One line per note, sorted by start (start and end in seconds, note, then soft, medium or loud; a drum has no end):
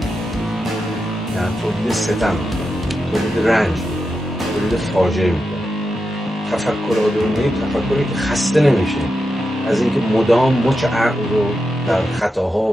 0.01 0.26 A1 medium
0.01 0.31 A2 medium
0.01 0.32 E3 loud
0.01 0.33 A3 loud
0.01 kick loud
0.01 open hi-hat medium
0.32 0.57 A1 medium
0.32 0.63 A2 medium
0.32 0.63 E3 medium
0.32 0.65 A3 medium
0.32 kick medium
0.64 0.89 A1 medium
0.64 0.95 A2 medium
0.64 0.95 E3 loud
0.64 0.96 A3 medium
0.64 snare loud
0.64 open hi-hat medium
0.96 1.20 A1 medium
0.96 1.26 A2 medium
0.96 1.26 E3 medium
0.96 1.27 A3 loud
1.27 1.52 A1 medium
1.27 1.57 A2 medium
1.27 1.57 E3 loud
1.27 1.58 A3 loud
1.27 open hi-hat medium
1.58 1.82 A1 medium
1.58 1.88 A2 medium
1.58 1.89 E3 medium
1.58 1.89 A3 loud
1.89 2.13 A1 medium
1.89 2.20 A2 loud
1.89 2.20 E3 loud
1.89 2.21 A3 medium
1.89 snare loud
1.89 open hi-hat medium
2.21 2.45 G1 medium
2.21 2.50 A2 medium
2.21 2.51 E3 medium
2.21 2.51 A3 medium
2.21 kick medium
2.52 2.76 F1 medium
2.52 2.82 F2 loud
2.52 2.83 C3 medium
2.52 2.83 F3 loud
2.52 kick loud
2.52 open hi-hat medium
2.83 3.07 F1 medium
2.83 3.13 F2 medium
2.83 3.13 C3 medium
2.83 3.14 F3 medium
2.83 kick medium
3.14 3.38 F1 loud
3.14 3.45 F2 medium
3.14 3.45 C3 medium
3.14 3.46 F3 loud
3.14 snare loud
3.14 open hi-hat medium
3.45 3.69 F1 medium
3.45 3.75 F2 medium
3.45 3.76 C3 medium
3.45 3.77 F3 medium
3.76 4.00 F1 medium
3.76 4.08 F2 medium
3.76 4.08 C3 loud
3.76 4.09 F3 loud
3.76 open hi-hat soft
4.08 4.32 F1 medium
4.08 4.38 F2 medium
4.08 4.38 C3 medium
4.08 4.39 F3 loud
4.39 4.63 F1 medium
4.39 4.69 F2 medium
4.39 4.70 C3 loud
4.39 4.70 F3 loud
4.39 snare loud
4.39 open hi-hat medium
4.70 4.95 A1 medium
4.70 5.00 F2 medium
4.70 5.00 C3 medium
4.70 5.00 F3 medium
4.70 kick medium
5.01 5.31 G#2 loud
5.01 5.32 D#3 loud
5.01 5.32 G#3 loud
5.32 5.62 G#2 medium
5.32 5.63 D#3 medium
5.32 5.63 G#3 medium
5.63 5.94 G#2 medium
5.63 5.94 D#3 loud
5.63 5.95 G#3 loud
5.95 6.25 G#2 medium
5.95 6.25 D#3 medium
5.95 6.26 G#3 medium
6.26 6.56 G#2 medium
6.26 6.57 D#3 loud
6.26 6.57 G#3 loud
6.57 6.87 G#2 medium
6.57 6.87 D#3 loud
6.57 6.88 G#3 loud
6.88 7.18 G#2 loud
6.88 7.19 D#3 loud
6.88 7.19 G#3 loud
6.88 snare medium
7.19 7.49 G#2 medium
7.19 7.49 D#3 medium
7.19 7.49 G#3 medium
7.19 mid tom medium
7.36 floor tom medium
7.50 7.81 C2 loud
7.50 7.82 G2 loud
7.50 7.82 C3 loud
7.82 8.13 C2 medium
7.82 8.13 G2 medium
7.82 8.13 C3 loud
8.14 8.44 C2 medium
8.14 8.44 G2 medium
8.14 8.45 C3 medium
8.45 8.75 C2 loud
8.45 8.76 G2 loud
8.45 8.76 C3 loud
8.76 9.06 C2 medium
8.76 9.07 G2 medium
8.76 9.07 C3 medium
9.07 9.37 C2 loud
9.07 9.38 G2 loud
9.07 9.39 C3 loud
9.39 9.69 C2 medium
9.39 9.69 G2 medium
9.39 9.70 C3 medium
9.70 9.99 C2 medium
9.70 9.99 G2 medium
9.70 9.99 C3 medium
10.01 10.31 E2 loud
10.01 10.31 B2 loud
10.01 10.32 E3 loud
10.32 10.62 E2 medium
10.32 10.62 B2 loud
10.32 10.63 E3 medium
10.63 10.92 E2 medium
10.63 10.93 B2 medium
10.63 10.93 E3 medium
10.94 11.23 E2 loud
10.94 11.24 B2 loud
10.94 11.25 E3 loud
11.25 11.54 E2 medium
11.25 11.55 B2 medium
11.25 11.55 E3 loud
11.55 11.85 E2 loud
11.55 11.85 B2 loud
11.55 11.86 E3 loud
11.86 12.16 E2 loud
11.86 12.17 B2 medium
11.86 12.18 E3 loud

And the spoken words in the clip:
می‌کنه. یعنی تولید ستم می‌کنه. تولید رنج می‌کنه تولید فاجعه می‌کنه. تفکر آدورنوی تفکری که خسته نمیشه از اینکه مدام مچ عقل رو در خطاها